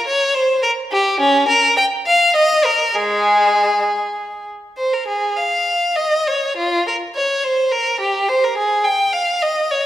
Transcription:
0.07 0.34 C#5 medium
0.34 0.62 C5 medium
0.63 0.71 A#4 medium
0.92 1.19 G4 medium
1.20 1.47 C#4 medium
1.48 1.76 A#4 medium
1.77 1.85 G5 medium
2.06 2.35 F5 medium
2.36 2.65 D#5 medium
2.65 2.95 A#4 medium
2.95 3.82 G#3 medium
2.95 4.47 G#4 medium
4.77 4.91 C5 medium
4.93 5.08 A#4 soft
5.07 5.36 G#4 medium
5.36 5.95 F5 medium
5.96 6.26 D#5 medium
6.27 6.57 C#5 medium
6.56 6.86 F4 medium
6.87 6.95 A#4 medium
7.15 7.43 C#5 medium
7.44 7.72 C5 medium
7.72 8.00 A#4 medium
8.00 8.28 G4 medium
8.29 8.43 C5 medium
8.44 8.58 A#4 medium
8.57 8.85 G#4 medium
8.84 9.13 G5 medium
9.13 9.42 F5 medium
9.42 9.72 D#5 medium
9.71 9.86 C#5 medium

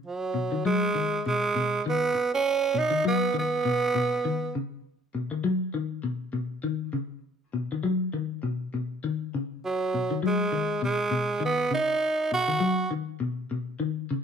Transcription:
0.06 0.62 F#3 medium
0.34 0.48 B2 medium
0.52 0.63 D#3 medium
0.65 0.89 F#3 medium
0.65 1.22 G#3 loud
0.95 1.19 D#3 medium
1.26 1.50 B2 medium
1.26 1.83 G#3 loud
1.55 1.79 B2 medium
1.86 2.10 D#3 medium
1.86 2.31 B3 loud
2.15 muted clean electric guitar stroke medium
2.34 2.80 C#4 loud
2.74 2.88 B2 medium
2.78 3.07 D#4 loud
2.90 3.02 D#3 medium
3.05 3.29 F#3 loud
3.05 3.35 B3 loud
3.34 3.58 D#3 medium
3.39 4.53 B3 loud
3.65 3.89 B2 medium
3.95 4.19 B2 medium
4.25 4.49 D#3 medium
4.55 4.79 C#3 medium
5.15 5.28 B2 medium
5.31 5.42 D#3 medium
5.44 5.68 F#3 loud
5.74 5.98 D#3 medium
6.03 6.28 B2 medium
6.33 6.58 B2 medium
6.63 6.88 D#3 medium
6.93 7.18 C#3 medium
7.53 7.67 B2 medium
7.72 7.82 D#3 medium
7.83 8.08 F#3 medium
8.13 8.38 D#3 medium
8.43 8.67 B2 medium
8.74 8.98 B2 medium
9.04 9.28 D#3 medium
9.34 9.58 C#3 medium
9.65 10.21 F#3 medium
9.94 10.07 B2 medium
10.11 10.21 D#3 medium
10.23 10.47 F#3 medium
10.23 10.81 G#3 medium
10.52 10.77 D#3 medium
10.82 11.06 B2 medium
10.82 11.40 G#3 loud
11.11 11.36 B2 medium
11.40 11.65 D#3 medium
11.45 11.72 B3 loud
11.71 11.96 C#3 medium
11.71 12.30 D#4 loud
12.32 12.45 B2 medium
12.32 12.89 F#4 loud
12.48 12.59 D#3 medium
12.60 12.85 F#3 loud
12.91 13.15 D#3 medium
13.20 13.45 B2 medium
13.51 13.75 B2 medium
13.80 14.04 D#3 medium
14.11 14.24 C#3 medium

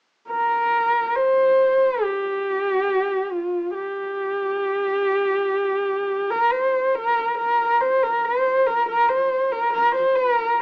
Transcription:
0.29 1.17 A#4 medium
1.15 2.05 C5 medium
2.03 3.32 G4 medium
3.31 3.73 F4 medium
3.74 6.32 G4 medium
6.30 6.54 A#4 medium
6.52 6.96 C5 medium
6.95 7.37 A#4 medium
7.38 7.82 A#4 medium
7.81 8.05 C5 medium
8.03 8.26 A#4 medium
8.25 8.68 C5 medium
8.67 8.88 A#4 medium
8.89 9.11 A#4 medium
9.09 9.53 C5 medium
9.52 9.72 A#4 medium
9.73 9.93 A#4 medium
9.95 10.17 C5 medium
10.16 10.61 A#4 medium

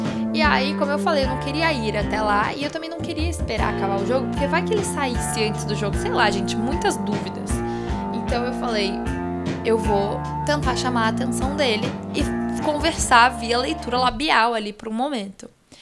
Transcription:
0.00 0.40 A2 medium
0.00 0.43 A3 medium
0.00 3.55 D4 medium
0.00 12.95 F4 soft
0.00 3.55 A4 medium
0.00 3.54 C5 medium
0.00 3.55 D5 medium
0.04 snare loud
0.04 closed hi-hat medium
0.44 1.19 G2 medium
0.44 1.22 G3 medium
0.44 kick loud
0.44 closed hi-hat medium
0.83 closed hi-hat medium
1.23 1.97 D2 medium
1.23 2.01 D3 medium
1.23 kick medium
1.23 closed hi-hat medium
1.62 closed hi-hat medium
2.01 2.38 C2 medium
2.01 2.40 C3 medium
2.01 kick medium
2.01 closed hi-hat medium
2.42 snare medium
2.61 snare medium
3.00 mid tom medium
3.19 mid tom medium
3.39 floor tom medium
3.56 4.32 A#1 medium
3.56 4.35 A#2 medium
3.56 12.94 F3 medium
3.56 12.95 A#3 medium
3.56 12.94 A#4 medium
3.56 8.24 F5 medium
3.56 kick loud
3.56 closed hi-hat medium
3.56 crash medium
3.56 shaker medium
3.98 closed hi-hat medium
4.35 5.11 F2 medium
4.35 5.14 F3 medium
4.35 kick medium
4.35 closed hi-hat medium
4.35 shaker medium
4.76 snare loud
4.76 closed hi-hat medium
5.14 5.89 D2 medium
5.14 5.92 D3 loud
5.14 kick loud
5.14 closed hi-hat medium
5.14 shaker medium
5.54 closed hi-hat medium
5.54 shaker soft
5.93 6.67 A#1 medium
5.93 6.70 A#2 medium
5.93 kick loud
5.93 closed hi-hat medium
5.93 shaker medium
6.32 closed hi-hat medium
6.72 7.46 G1 medium
6.72 7.49 G2 medium
6.72 kick medium
6.72 closed hi-hat medium
7.12 snare loud
7.12 closed hi-hat medium
7.49 7.86 A#1 loud
7.49 7.87 A#2 medium
7.49 kick loud
7.49 closed hi-hat medium
7.49 shaker medium
7.87 8.25 G1 medium
7.87 8.26 G2 medium
7.87 kick medium
7.87 closed hi-hat medium
7.87 shaker soft
8.27 9.03 A#1 medium
8.27 9.05 A#2 medium
8.27 12.94 E5 medium
8.27 kick medium
8.27 closed hi-hat medium
8.27 shaker medium
8.67 closed hi-hat medium
9.06 9.81 F2 loud
9.06 9.83 F3 medium
9.06 kick medium
9.06 closed hi-hat medium
9.06 shaker medium
9.46 snare loud
9.46 closed hi-hat medium
9.84 10.60 D2 loud
9.84 10.62 D3 medium
9.84 kick loud
9.84 closed hi-hat medium
9.84 shaker medium
10.24 closed hi-hat medium
10.24 shaker soft
10.63 11.38 A#1 medium
10.63 11.40 A#2 medium
10.63 kick medium
10.63 closed hi-hat medium
10.63 shaker medium
10.83 shaker soft
11.04 closed hi-hat medium
11.41 12.16 G1 medium
11.41 12.19 G2 medium
11.41 kick medium
11.41 closed hi-hat medium
11.41 shaker medium
11.82 snare loud
11.82 closed hi-hat medium
12.19 12.57 A#1 loud
12.19 12.58 A#2 medium
12.19 kick loud
12.19 closed hi-hat medium
12.19 shaker loud
12.40 shaker soft
12.58 12.95 G1 medium
12.58 12.97 G2 medium
12.58 snare medium
12.58 shaker soft
12.80 floor tom medium
12.98 13.93 D2 medium
12.98 13.81 F4 medium
12.98 kick loud
12.98 closed hi-hat medium
13.38 closed hi-hat soft
13.78 14.08 A4 medium
13.78 closed hi-hat soft
13.96 14.08 F2 medium

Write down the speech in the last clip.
E aí, como eu falei, eu não queria ir até lá e eu também não queria esperar acabar o jogo, porque vai que ele saísse antes do jogo, sei lá, gente, muitas dúvidas. Então eu falei, eu vou tentar chamar a atenção dele e conversar via leitura labial ali por um momento.